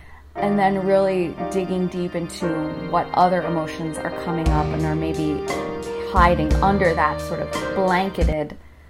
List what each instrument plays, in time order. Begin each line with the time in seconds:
0.35 grand piano D#2 D#3 D#4 F4 G4 D5, tonewheel organ G3 D#4 F4 D5
1.38 grand piano D#4 F4 G4 D5
2.40 grand piano D#2 D#3 D4 D#4 A#4 C5, tonewheel organ D#3 C4 G4 A#4 C5
3.42 grand piano D#4 A#4 D5 D#5
3.96 grand piano D#4 C5
4.12 grand piano G4 D#5
4.29 grand piano A#4 G5
4.44 fingered electric bass D#2, grand piano D#3 D#4 F4 F#4 D5, tonewheel organ G3 D#4 F4 D5, alto saxophone G4, kick, crash
4.52 grand piano G4
4.79 closed hi-hat
5.14 closed hi-hat
5.47 grand piano D#4 F4 G4 C#5, cross-stick, closed hi-hat
5.52 alto saxophone A#4
5.56 grand piano D5
5.82 alto saxophone A#4, closed hi-hat
6.16 fingered electric bass D2, alto saxophone C5, kick, closed hi-hat
6.50 fingered electric bass D#2, tonewheel organ D#3 A#3 C5 D5, grand piano D#3 D4 D#4 A#4 C5, kick, closed hi-hat
6.54 alto saxophone D5
6.84 closed hi-hat
7.19 closed hi-hat
7.51 grand piano D#4 A#4 D5, cross-stick, closed hi-hat
7.61 grand piano C5
7.86 tonewheel organ G5, closed hi-hat
8.21 fingered electric bass E2, kick, closed hi-hat